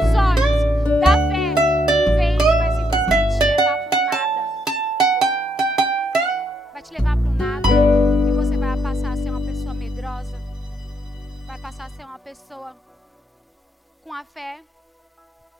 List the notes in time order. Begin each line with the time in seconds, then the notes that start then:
Already playing: D3 A3 D4 F#4 E5
0.01 A1 D2
0.37 D5
0.53 D2
0.85 D4
1.04 D2 F#5
1.37 F#4
1.55 D2 E5
1.88 D5
2.06 A1 D2
2.40 E5
2.58 E2
2.90 F#2 F#5
3.08 G1 G2 E5
3.41 D5
3.58 F#5
3.92 F#5
4.12 A5
4.67 A5
5.00 F#5
5.21 G5
5.59 G5
5.78 G5
6.15 F#5
6.99 A#1 G#2
7.39 G#1 F#4
7.64 G1 G2 D3 B5
7.69 B3 D4